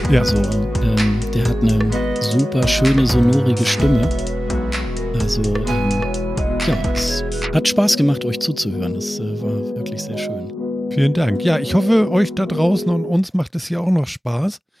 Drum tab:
HH |x-----x-x-x-x-----x-----x-----x-----x-----x-----|x-----x-x-x-x-----x-----x-----x-----x-----o-----|x-----x-x-x-x-----x-----x-----x-----x-----x-----|x-----x-----x-----x-----x-----x-----x-----o-----|
CP |------------------------x-----------------------|------------------------x--------------------x--|------------------------x-----------------------|------------------------x--------x-----------x--|
SD |---------------------------------------------r--|---------------------------r--------------------|---------------------------------------------r--|---------r-----------------r--------------------|
BD |o-----o-----------o-----------------------------|------------------------------o-----------------|o-----o-----------o-----------------------------|------------------o-----------o-----------------|

HH |------------------------------------------------|------------------------------------------------|------------------------------------------------|
CP |------------------------------------------------|------------------------------------------------|------------------------------------------------|
SD |------------------------------------------------|------------------------------------------------|------------------------------------------------|
BD |------------------------------------------------|------------------------------------------------|------------------------------------------------|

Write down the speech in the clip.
Ja. Also ähm, der hat eine super schöne, sonorige Stimme. Also ähm, ja, es hat Spaß gemacht, euch zuzuhören. Das äh, war wirklich sehr schön. Vielen Dank. Ja, ich hoffe, euch da draußen und uns macht es hier auch noch Spaß.